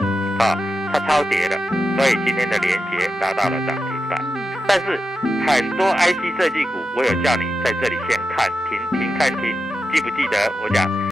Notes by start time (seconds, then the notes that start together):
0.00 G2 B4
0.40 D5
0.44 G4
0.50 F4
0.59 G4
0.88 F4
1.09 G4
1.69 F3 G3 B3 G4 A4
2.11 A4
2.16 G4
2.59 F4
2.64 G4
2.72 F4
2.98 G4 A4
3.41 C3 G4 A4
3.77 D5
3.82 B4
3.91 A4
4.35 G4
4.55 A4 B4
4.65 G4
4.89 F4
4.95 G4
5.16 A4
5.22 A3 C4 E4 G4
5.72 C5
6.19 A4
6.64 B4
7.08 F2 C5 D5
7.99 A4 D5
8.92 G3 C4 F4 G4
9.34 C5 D5
9.70 B4 D5
9.83 A4
10.23 B4 D5
10.69 G2 D5